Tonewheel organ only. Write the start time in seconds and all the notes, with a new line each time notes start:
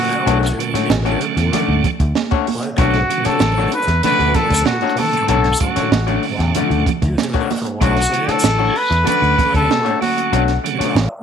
Already playing: D3 F#3 A3 C#4
0.59 D3 F#3 A3 C#4
1.06 D3 F#3 A3 C#4
2.78 D3 F#3 A3 C#4
3.09 D3 F#3 A3 C#4
4.03 C#3 F#3 A3 C#4
4.10 D3
4.97 D3 F#3 A3 C#4
5.60 D3 F#3 A3 C#4
6.07 D3 F#3 A3 C#4
7.80 D3 F#3 A3 C#4
8.12 D3 F#3 A3 E4
9.06 D3 F#3 A3 C#4
10.01 D3 F#3 A3 C#4
10.64 D3 F#3 A3 C#4